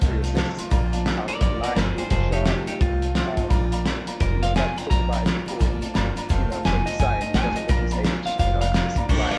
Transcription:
Already playing: C6
0.00 C2 F2 C3 D#3 A3 D#4 F4 C5 F5 A5, kick, closed hi-hat
0.22 D#3 A3 D#4 F4 C5 F5 A5, closed hi-hat
0.35 D#3 A3 D#4 F4 C5 F5 A5, snare, closed hi-hat
0.57 D#3 A3 D#4 F4 C5 F5 C6, muted upright bass stroke, closed hi-hat
0.69 A#1 A#2 F3 A#3 D4 F4 D5 F5 A#5, kick, closed hi-hat
0.92 A#3 D4 F4 D5 F5 A5, closed hi-hat
1.05 F3 A#3 D4 F4 D5 F5 A#5, snare, closed hi-hat
1.27 A#3 D4 F4 A#4 D5 F5 A#5, muted upright bass stroke, closed hi-hat
1.40 A1 A#2 F3 A#3 D4 F4 A#4 D5 F5 A#5, kick, closed hi-hat
1.61 D4 F4 A#4 D5 F5 A5, muted upright bass stroke, closed hi-hat
1.66 A#3
1.74 G1 F3 A#3 D4 G#4 D5 F5 A#5, snare, closed hi-hat
1.78 F4 C5
1.96 A#3 D4 F4 G#4 C5 D5 F5 G5, muted upright bass stroke, closed hi-hat
2.09 F1 F2 C3 D#3 A3 D#4 F4 G#4 C5 F5 A5, kick, closed hi-hat
2.31 D#3 A3 D#4 F4 G4 C5 F5 A5, closed hi-hat
2.44 D#3 A3 D#4 F4 G4 C5 A5, snare, closed hi-hat
2.66 D#3 A3 D#4 F4 G4 C5 F5 G5, muted upright bass stroke, closed hi-hat
2.79 C2 F2 C3 D#3 A3 D#4 F4 C5 F5 G5, kick, closed hi-hat
3.01 A3 D#4 F4 C5 F5 A5, closed hi-hat
3.05 D#3
3.14 D#3 A3 D#4 C5 F5 C6, snare, closed hi-hat
3.19 F4
3.35 D#4 F4 C5 F5 A5, muted upright bass stroke, kick, closed hi-hat
3.39 D#3 A3
3.48 A#1 A#2 F3 A#3 D4 D5 F5 A#5, kick, closed hi-hat
3.53 F4
3.71 D4 F4 D5 F5 A#5, closed hi-hat
3.75 A#3
3.84 F3 A#3 D4 D5 F5 A#5, snare, closed hi-hat
3.88 F4
4.06 A#3 D4 F4 D5 F5 A#5, muted upright bass stroke, closed hi-hat
4.20 F1 A#2 F3 A#3 D4 F4 A#4 D5 F5 A#5, kick, closed hi-hat
4.41 A#3 D4 F4 D5 F5 C6, closed hi-hat
4.54 F3 A#3 D4 F4 D5 F5 G#5 C6, snare, closed hi-hat
4.76 D4 F4 D5 F5 G5 A#5, muted upright bass stroke, closed hi-hat
4.80 A#3
4.90 A#1 A#2 F3 A#3 D4 F4 D5 F5 A#5, kick, closed hi-hat
5.11 A#3 D4 F4 D5 F5 A#5, closed hi-hat
5.24 F3 A#3 D4 F4, snare, closed hi-hat
5.46 A#3 D4 F4 D5 F5 A#5, muted upright bass stroke, closed hi-hat
5.59 A1 A#2 F3 A#3 D4 F4 D5 F5 A#5, kick, closed hi-hat
5.81 A#3 D4 F4 D5 F5 A5, muted upright bass stroke, closed hi-hat
5.94 G1 F3 A#3 D4 F4 D5 F5 A#5, snare, closed hi-hat
6.16 A#3 D4 F4 D5 F5 A#5, muted upright bass stroke, closed hi-hat
6.29 F1 F2 C3 D#3 A3 D#4 F4 C5 F5 A5, kick, closed hi-hat
6.50 D#3 A3 D#4 F4 C5 F5 A5, closed hi-hat
6.63 F1 D#3 A3 F4 G#5, snare, closed hi-hat
6.85 D#3 A3 D#4 F4 C5 D#5 F5 A5, muted upright bass stroke, closed hi-hat
6.99 G1 F2 C3 D#3 A3 D#4 F4 C5 F5 G#5, kick, closed hi-hat
7.20 D#3 A3 D#4 F4 C5 D#5 F5 A5, closed hi-hat
7.33 A1 D#3 A3 D#4 F4 C5 F5 G#5 A5, snare, closed hi-hat
7.54 D#3 A3 D#4 F4 C5 D#5 F5 A5, muted upright bass stroke, closed hi-hat
7.68 A#1 A#2 F3 A#3 D4 F4 A#4 D5 F5 A#5, kick, closed hi-hat
7.90 A#3 D4 F4 D5 F5 A#5, closed hi-hat
8.03 F3 A#3 D4 F4 D5 F5 A#5, snare, closed hi-hat
8.25 A#3 D4 F4 D5 F5 C6, muted upright bass stroke, closed hi-hat
8.38 F1 A#2 F3 A#3 D4 F4 D5 F5 A#5, kick, closed hi-hat
8.60 A#3 D4 F4 D5 F5 A#5, closed hi-hat
8.73 F3 A#3 D4 F4 D5 F5 A#5, snare, closed hi-hat
8.95 A#3 D4 F4 D5 F5 A#5, kick, closed hi-hat
9.09 A#1 A#2 F3 A#3 D4 F4, kick, crash
9.28 D4 F4 D5 E5, muted upright bass stroke, snare, ride
9.33 A#3 F5

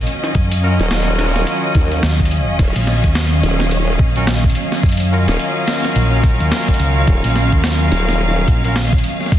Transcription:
Already playing: D#3 F#3 C#4 A#4 D#5 F5
0.01 closed hi-hat
0.07 closed hi-hat
0.24 snare
0.35 F#2, kick, closed hi-hat
0.52 closed hi-hat
0.63 C#4 F4 F#4 A#4
0.80 D#1 C#4 F4 F#4 A#4, closed hi-hat
0.91 D#1, snare, closed hi-hat
1.19 snare, closed hi-hat
1.36 snare
1.47 closed hi-hat
1.75 D#2, kick, closed hi-hat
1.92 closed hi-hat
2.03 D#2, snare, closed hi-hat
2.20 kick, closed hi-hat
2.25 closed hi-hat
2.31 closed hi-hat
2.59 D#1 F#3, kick, closed hi-hat, crash
2.76 A#1, closed hi-hat
2.87 snare
3.04 D#2, kick, closed hi-hat
3.11 F5
3.15 snare, closed hi-hat
3.43 D#1, closed hi-hat
3.60 snare
3.71 closed hi-hat
3.99 A#1, kick
4.16 C#4 F4 F#4 A#4, closed hi-hat
4.27 snare, closed hi-hat
4.44 kick, closed hi-hat
4.50 closed hi-hat
4.55 closed hi-hat
4.72 snare
4.83 F#2, kick, closed hi-hat
4.86 closed hi-hat
4.89 closed hi-hat
4.92 closed hi-hat
4.97 closed hi-hat
5.00 closed hi-hat
5.11 C#4 F4 F#4 A#4
5.28 D#1 C#4 F4 F#4 A#4, snare, closed hi-hat
5.39 closed hi-hat
5.68 snare, closed hi-hat
5.84 snare
5.96 A#1, closed hi-hat
6.24 kick, closed hi-hat
6.40 D#2, closed hi-hat
6.52 snare, closed hi-hat
6.68 kick, closed hi-hat
6.74 closed hi-hat
6.79 C#2, closed hi-hat
7.07 D#1, kick, closed hi-hat
7.24 A#1, closed hi-hat
7.36 snare
7.52 D#2, kick, closed hi-hat
7.64 snare, closed hi-hat
7.92 D#1, closed hi-hat
8.09 snare
8.48 A#1, kick, closed hi-hat
8.64 C#4 F4 F#4 A#4, closed hi-hat
8.76 snare, closed hi-hat
8.93 kick, closed hi-hat
8.98 closed hi-hat
9.04 closed hi-hat
9.21 snare
9.26 snare
9.32 F#2, kick, snare, closed hi-hat

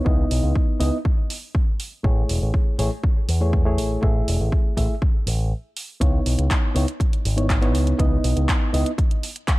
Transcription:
0.05 C#2 B3 D#4 E4 D#5, kick
0.31 B1, open hi-hat
0.43 C#2
0.56 kick
0.79 C#2 B3 D#4 E4 D#5, open hi-hat
1.05 kick
1.30 open hi-hat
1.55 kick
1.80 open hi-hat
2.03 A1 A3 E4 G#4 C#5, kick
2.29 E1, open hi-hat
2.42 A1
2.54 kick
2.78 A1 A3 E4 G#4 C#5, open hi-hat
3.04 kick
3.28 E2, open hi-hat
3.41 A3 E4 G#4 C#5
3.53 kick
3.65 A3 E4 G#4 C#5
3.78 A1, open hi-hat
4.02 A1 A3 E4 G#4 E5, kick
4.28 E1, open hi-hat
4.40 A1
4.52 kick
4.76 A1 A3 E4 G#4 E5, kick, open hi-hat
5.02 kick
5.26 A1, open hi-hat
5.77 open hi-hat
6.00 C#2 B3 D#4 E4 C#5, kick, closed hi-hat
6.26 B1, open hi-hat
6.38 C#2, closed hi-hat
6.50 kick, clap, closed hi-hat
6.75 C#2 B3 D#4 E4 C#5, open hi-hat
6.88 closed hi-hat
7.00 kick, closed hi-hat
7.13 closed hi-hat
7.25 G#1, open hi-hat
7.37 B3 D#4 E4 C#5, closed hi-hat
7.50 kick, clap, closed hi-hat
7.62 B3 D#4 E4 C#5, clap, closed hi-hat
7.74 C#2, open hi-hat
7.87 closed hi-hat
7.98 C#2 B3 D#4 E4 D#5, kick, closed hi-hat
8.24 B1, open hi-hat
8.36 C#2, closed hi-hat
8.49 kick, clap, closed hi-hat
8.73 C#2 B3 D#4 E4 D#5, open hi-hat
8.86 closed hi-hat
8.98 kick, closed hi-hat
9.11 closed hi-hat
9.23 open hi-hat
9.36 closed hi-hat
9.48 kick, clap, closed hi-hat

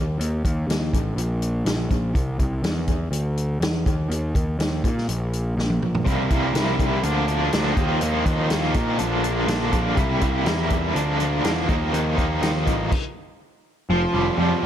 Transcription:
Already playing: D#2
0.19 D#2, closed hi-hat
0.45 D#2, kick, closed hi-hat
0.67 D#2, snare, closed hi-hat
0.93 A1, kick, closed hi-hat
1.16 A#1, closed hi-hat
1.42 closed hi-hat
1.65 A#1, snare, closed hi-hat
1.91 A#1, kick, closed hi-hat
2.15 C2, kick, closed hi-hat
2.39 C2, kick, closed hi-hat
2.63 E2, snare, closed hi-hat
2.88 kick, closed hi-hat
3.11 D2, closed hi-hat
3.37 closed hi-hat
3.60 E2, snare, closed hi-hat
3.86 D#2, kick, closed hi-hat
4.09 D#2, closed hi-hat
4.35 D#2, kick, closed hi-hat
4.59 D#2, snare, closed hi-hat
4.84 A#2, kick, closed hi-hat
4.98 snare
5.09 A#1, closed hi-hat
5.33 closed hi-hat
5.57 A#1, snare
5.70 high tom
5.82 A#1, mid tom
5.95 floor tom
6.05 C2 C3 G3 A#3 E4, kick, closed hi-hat
6.30 C2 G3 A#3 E4, kick, closed hi-hat
6.54 C2 C3 G3 A#3 E4, snare, closed hi-hat
6.79 kick, closed hi-hat
7.03 D2 D3 F3 A#3 D4, closed hi-hat
7.27 F3 A#3 D4, closed hi-hat
7.51 D2 D3 F3 A#3 D4, snare, closed hi-hat
7.76 D#2 D#3 F3 A#3 D#4, kick, closed hi-hat
8.01 D#2 D#3 F3 A#3 D#4, closed hi-hat
8.25 D#2 F3 A#3 D#4, kick, closed hi-hat
8.50 D#2 D#3 F3 A#3 D#4, snare, closed hi-hat
8.74 A#2, kick, closed hi-hat
8.98 A#1 A#2 D3 F3 A#3 D4, closed hi-hat
9.23 F3 A#3 D4, closed hi-hat
9.47 A#1 D3 F3 A#3 D4, snare, closed hi-hat
9.71 A#1 F3 A#3 D4, kick, closed hi-hat
9.96 C2 C3 G3 A#3 E4, kick, closed hi-hat
10.21 C2 G3 A#3 E4, kick, closed hi-hat
10.44 E2 C3 G3 A#3 E4, snare, closed hi-hat
10.70 kick, closed hi-hat
10.94 D2 D3 F3 A#3 D4, closed hi-hat
11.17 F3 A#3 D4, closed hi-hat
11.42 E2 D3 F3 A#3 D4, snare, closed hi-hat
11.69 D#2 D#3 F3 A#3 D#4, kick, closed hi-hat
11.92 D#2 D#3 F3 A#3 D#4, closed hi-hat
12.17 D#2 F3 A#3 D#4, kick, closed hi-hat
12.41 D#2 D#3 F3 A#3 D#4, snare, closed hi-hat
12.67 A1, kick, closed hi-hat
12.92 kick, crash
13.89 F1 F3
14.14 F1 G3
14.38 F2 F3

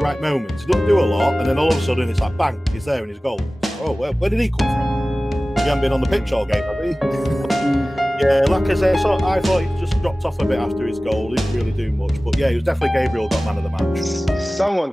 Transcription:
Already playing: D#2 F3 G3 C#4 C#5
0.01 floor tom
0.49 floor tom
0.72 F2 G3 G#3 D#4 C5, kick, floor tom
1.20 F5
1.45 floor tom
1.69 F2, snare
2.18 kick, floor tom
2.67 kick, floor tom
3.38 floor tom
3.63 snare
3.87 floor tom
4.12 A#1
4.59 A#1 C#3 G#3 C4 G#5, kick, floor tom
5.32 floor tom
5.56 A#1 F5, snare
6.05 floor tom
6.52 D#5, kick, floor tom
7.01 C3 C#3 G#3 C#5
7.25 floor tom
7.50 F5, snare
7.74 floor tom
7.98 F5
8.22 floor tom
8.47 F1 G3 G#3 D#4, kick, floor tom
8.95 G#5
9.19 floor tom
9.44 F1, snare
9.91 kick, floor tom
10.40 G3 G#3 D#4, floor tom
11.12 floor tom
11.37 G1, snare
11.61 floor tom
11.87 C#2
12.09 floor tom
12.33 D#2, kick, floor tom
12.81 G5
13.06 floor tom
13.31 D#2, snare
13.79 F3 G3 C#4, floor tom
14.28 D#5, kick, floor tom

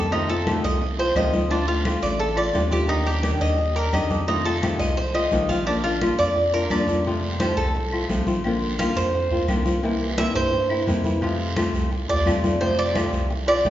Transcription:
Already playing: F2 A#3 C4 G4 A4
0.12 C3 D#3 A3 C4 D#4 F4, high conga, long guiro, claves
0.29 A3 C4 F4 A4, high conga
0.47 C3 D#3 A3 C4 F4, high conga, short guiro, claves
0.63 C2 D#5, high conga, short guiro
0.81 muted nylon-string guitar stroke, high conga, long guiro
0.99 A3 C4 F4 C5, high conga
1.15 D2 C3 D#3 A3 C4 F4 D#5, high conga, short guiro, claves
1.33 A3 C4 F4, high conga, short guiro
1.50 D3 A3 C4 D4 F4, high conga, long guiro
1.67 A3 C4 F4, high conga
1.85 D3 A3 C4 F4, high conga, short guiro, claves
2.02 A1 D5, short guiro
2.19 A4, muted nylon-string guitar stroke, high conga, long guiro
2.36 A3 C4 F4 D5, high conga, claves
2.53 D#2 D3 A3 C4 F4, high conga, short guiro
2.71 A3 C4 F4 G4, high conga, short guiro
2.87 D#3 G3 D4 D#4 G4, high conga, long guiro, claves
3.05 G3 D4 G4, high conga
3.23 D#3 G3 D4 G4, high conga, short guiro, claves
3.41 D#2 D#5, high conga, short guiro
3.58 muted nylon-string guitar stroke, high conga, long guiro
3.75 G3 D4 G4 A#4, high conga
3.93 F2 D#3 G3 D4 G4 D#5, high conga, short guiro, claves
4.10 G3 D4 G4, high conga, short guiro
4.28 C3 D#3 A3 C4 D#4 F4, high conga, long guiro
4.45 A3 C4 F4 A4, high conga
4.62 C3 D#3 A3 C4 F4, high conga, short guiro, claves
4.79 C2 D#5, short guiro
4.97 C5, muted nylon-string guitar stroke, high conga, long guiro
5.14 A3 C4 F4 D#5, high conga, claves
5.31 A#1 C3 D#3 A3 C4 F4, high conga, short guiro
5.49 A3 C4 F4, high conga, short guiro
5.66 F3 A#3 D4 F4, high conga, long guiro, claves
5.83 A#3 D4 F4, high conga
6.01 F3 A#3 D4 F4, high conga, short guiro, claves
6.19 F2 D5, high conga, short guiro
6.36 muted nylon-string guitar stroke, high conga, long guiro
6.53 A#3 D4 F4 A#4, high conga
6.70 F2 F3 A#3 D4 F4 D5, high conga, short guiro, claves
6.88 A#3 D4 F4, high conga, short guiro
7.05 C3 F3 A3 C4 F4, high conga, long guiro
7.23 high conga
7.40 C3 F3 A3 C4 F4 C5, high conga, short guiro, claves
7.57 C2 A4, short guiro
7.75 muted nylon-string guitar stroke, high conga, long guiro
7.92 A3 C4 F4, high conga, claves
8.09 A#1 C3 F3 A3 C4 F4, high conga, short guiro
8.27 A3 C4 F4, high conga, short guiro
8.44 D3 A#3 C4 F4, high conga, long guiro, claves
8.62 high conga
8.79 D3 A#3 C4 F4 F5, high conga, short guiro, claves
8.95 F2 C5, high conga, short guiro
9.13 muted nylon-string guitar stroke, high conga, long guiro
9.31 D2 A#3 C4 F4, high conga
9.48 C2 D3 A#3 C4 F4, high conga, short guiro, claves
9.65 A#3 C4 F4, high conga, short guiro
9.83 C3 E3 A#3 C4 E4, high conga, long guiro
10.01 high conga
10.17 C3 E3 A#3 C4 E4 E5, high conga, short guiro, claves
10.35 G2 C5, short guiro
10.53 muted nylon-string guitar stroke, high conga, long guiro
10.70 A#3 C4 E4, high conga, claves
10.86 F2 C3 E3 A#3 C4 E4, high conga, short guiro
11.04 A#3 C4 E4, high conga, short guiro
11.21 C3 F3 A3 C4 F4, high conga, long guiro, claves
11.39 high conga
11.56 C3 F3 A3 C4 F4, high conga, short guiro, claves
11.74 C2, high conga, short guiro
11.92 muted nylon-string guitar stroke, high conga, long guiro
12.08 D#2 A3 C4 F4 D5, high conga
12.25 F2 C3 F3 A3 C4 F4, high conga, short guiro, claves
12.43 A3 C4 F4, high conga, short guiro
12.60 C3 F3 A3 C4 F4 C5, high conga, long guiro
12.79 D5, high conga
12.95 C3 F3 A3 C4 F4, high conga, short guiro, claves
13.13 C2, short guiro
13.30 muted nylon-string guitar stroke, high conga, long guiro
13.47 A3 C4 F4 D5, high conga, claves
13.65 A#1 C3 F3 A3 C4 F4, high conga, short guiro

